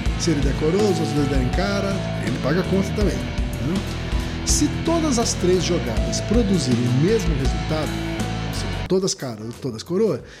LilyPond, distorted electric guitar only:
\new Staff \with { instrumentName = "Distorted electric guitar" } { \clef bass \time 4/4 \key a \major \tempo 4 = 81 <a, e a>4 <a, e a>8 <e a>8 <a, e a>4 <a, e a>4 | <e, b, e>4 <e, b, e>8 <b, e>8 <e, b, e>4 <e, b, e>4 | <a, e a>4 <a, e a>8 <e a>8 <a, e a>4 <a, e a>4 | }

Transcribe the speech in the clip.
Se ele der coroa, os outros dois derem cara, ele paga a conta também. né? Se todas as três jogadas produzirem o mesmo resultado, ou seja, todas caras ou todas coroa,